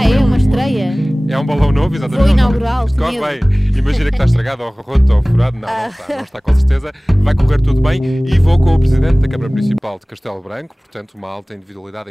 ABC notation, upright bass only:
X:1
M:4/4
L:1/16
Q:"Swing 16ths" 1/4=98
K:Cm
V:1 name="Upright bass" clef=bass
A,,,2 G,,, z6 z A,,,2 z2 =B,,,2 | C,,4 z2 G,,,4- G,,, B,,, z4 | C,,2 B,,, z6 z C,,2 z2 G,,,2 | A,,,4 z2 F,,,4- F,,, G,,, z4 |]